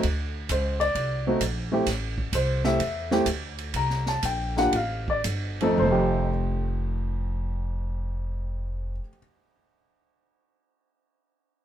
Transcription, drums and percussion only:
0.03 kick, ride
0.49 kick, hi-hat pedal, ride
0.81 ride
0.95 kick, ride
1.41 kick, hi-hat pedal, ride
1.86 kick, snare, ride
2.18 kick
2.33 kick, hi-hat pedal, ride
2.64 snare
2.79 kick, ride
3.11 snare
3.26 kick, hi-hat pedal, ride
3.59 ride
3.74 kick, ride
3.90 snare
4.06 snare
4.23 kick, hi-hat pedal, ride
4.57 snare
4.73 kick, ride
5.08 kick
5.24 kick, hi-hat pedal, ride
5.61 ride

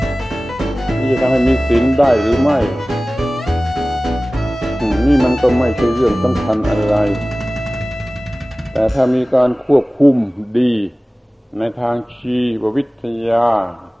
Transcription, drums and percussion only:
0.02 snare, hi-hat pedal
0.19 snare
0.30 brush sweep, snare
0.59 snare, hi-hat pedal
0.76 snare
0.88 brush sweep, snare
1.16 snare, hi-hat pedal
1.34 snare
1.45 brush sweep, snare
1.74 snare, hi-hat pedal
1.92 snare
2.03 brush sweep, snare
2.32 snare, hi-hat pedal
2.49 snare
2.61 brush sweep, snare
2.89 snare, hi-hat pedal
3.07 snare
3.18 brush sweep, snare
3.46 snare, hi-hat pedal
3.64 snare
3.75 brush sweep, snare
4.04 snare, hi-hat pedal
4.22 snare
4.33 brush sweep, snare
4.62 snare, hi-hat pedal
4.79 snare
4.91 brush sweep, snare
5.19 snare, hi-hat pedal
5.37 snare
5.49 brush sweep, snare
5.77 snare, hi-hat pedal
5.95 snare
6.06 snare
6.35 snare, hi-hat pedal
6.52 floor tom
6.64 kick, crash
6.82 high tom
6.88 high tom
6.96 high tom
7.06 high tom
7.14 high tom
7.21 high tom
7.31 mid tom
7.40 mid tom
7.47 mid tom
7.56 mid tom
7.66 mid tom
7.73 mid tom
7.80 mid tom
7.91 mid tom
8.00 mid tom
8.06 mid tom
8.15 mid tom
8.26 mid tom
8.32 floor tom
8.40 floor tom
8.51 floor tom
8.58 floor tom
8.65 floor tom
8.75 floor tom
8.89 kick, crash

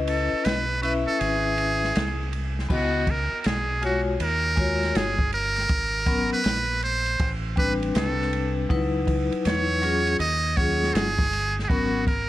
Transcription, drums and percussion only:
0.07 ride
0.45 snare, hi-hat pedal, ride
0.83 ride
1.21 ride
1.58 ride
1.84 snare
1.95 snare, hi-hat pedal, ride
2.33 ride
2.59 snare
2.70 kick, crash
3.07 kick, ride
3.44 snare, hi-hat pedal, ride
3.83 ride
4.20 ride
4.57 kick, ride
4.83 snare, ride
4.95 snare, hi-hat pedal, ride
5.19 kick
5.32 ride
5.56 snare, ride
5.69 kick, ride
6.06 kick, ride
6.44 snare, hi-hat pedal, ride
6.82 ride
7.06 ride
7.19 kick, ride
7.57 kick, ride
7.83 ride
7.95 snare, hi-hat pedal, ride
8.22 snare
8.33 ride
8.70 kick, ride
9.07 kick, ride
9.32 ride
9.45 snare, hi-hat pedal, ride
9.83 ride
10.07 ride
10.20 ride
10.57 kick, ride
10.83 snare
10.95 snare, hi-hat pedal, ride
11.19 kick, snare
11.33 ride
11.59 snare
11.70 kick, ride
12.07 kick, ride

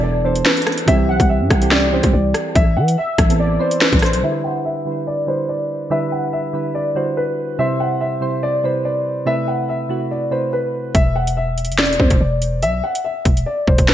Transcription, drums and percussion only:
0.35 closed hi-hat
0.46 snare
0.57 closed hi-hat
0.62 closed hi-hat
0.67 cross-stick, closed hi-hat
0.72 closed hi-hat
0.78 closed hi-hat
0.88 kick, closed hi-hat
1.20 kick, closed hi-hat
1.50 kick, cross-stick, closed hi-hat
1.62 closed hi-hat
1.71 snare
2.03 kick, closed hi-hat
2.34 cross-stick, closed hi-hat
2.55 kick, closed hi-hat
2.88 closed hi-hat
3.18 kick, cross-stick, closed hi-hat
3.30 closed hi-hat
3.71 closed hi-hat
3.81 snare
3.93 kick, closed hi-hat
3.99 cross-stick, closed hi-hat, open hi-hat
4.06 closed hi-hat
4.13 closed hi-hat
10.95 kick, closed hi-hat
11.27 closed hi-hat
11.58 closed hi-hat
11.65 closed hi-hat
11.72 closed hi-hat
11.79 snare, closed hi-hat
11.86 closed hi-hat
11.93 closed hi-hat
12.00 kick
12.10 kick, closed hi-hat
12.42 closed hi-hat
12.62 closed hi-hat
12.95 closed hi-hat
13.25 kick, closed hi-hat
13.37 closed hi-hat
13.67 kick
13.78 kick, closed hi-hat
13.88 snare

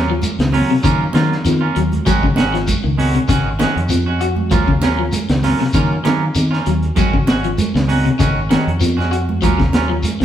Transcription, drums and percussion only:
0.22 closed hi-hat, high conga, low conga, shekere
0.39 snare, closed hi-hat
0.53 open hi-hat, high conga, shekere
0.83 kick, closed hi-hat, high conga, shekere
1.13 snare, closed hi-hat, high conga, shekere
1.32 snare
1.45 snare, closed hi-hat, high conga, shekere
1.76 closed hi-hat, shekere
1.92 closed hi-hat, low conga
2.06 kick, closed hi-hat, high conga, low conga, shekere
2.23 kick
2.36 snare, closed hi-hat, high conga, shekere
2.55 snare, closed hi-hat
2.67 kick, closed hi-hat, high conga, low conga, shekere
2.98 open hi-hat, high conga, shekere
3.15 closed hi-hat
3.28 kick, closed hi-hat, high conga, shekere
3.59 snare, closed hi-hat, high conga, shekere
3.77 closed hi-hat
3.89 closed hi-hat, high conga, shekere
4.21 closed hi-hat, shekere
4.36 low conga
4.51 kick, closed hi-hat, high conga, low conga, shekere
4.68 kick
4.82 snare, closed hi-hat, high conga, shekere
5.12 closed hi-hat, high conga, low conga, shekere
5.29 snare, closed hi-hat
5.42 snare, open hi-hat, high conga, shekere
5.60 snare
5.73 kick, closed hi-hat, high conga, shekere
6.05 snare, closed hi-hat, high conga, shekere
6.35 closed hi-hat, high conga, shekere
6.53 snare
6.66 closed hi-hat, shekere
6.82 closed hi-hat
6.96 kick, closed hi-hat, high conga, low conga, shekere
7.13 kick
7.27 snare, closed hi-hat, high conga, shekere
7.44 closed hi-hat
7.58 closed hi-hat, high conga, low conga, shekere
7.76 snare
7.89 open hi-hat, high conga, shekere
8.06 closed hi-hat
8.19 kick, closed hi-hat, high conga, shekere
8.50 snare, closed hi-hat, high conga, shekere
8.68 closed hi-hat
8.80 closed hi-hat, high conga, shekere
8.98 snare, high conga
9.11 closed hi-hat, shekere
9.29 low conga
9.42 kick, closed hi-hat, high conga, low conga, shekere
9.60 kick, snare
9.73 snare, closed hi-hat, high conga, shekere
10.03 closed hi-hat, high conga, low conga, shekere
10.21 closed hi-hat

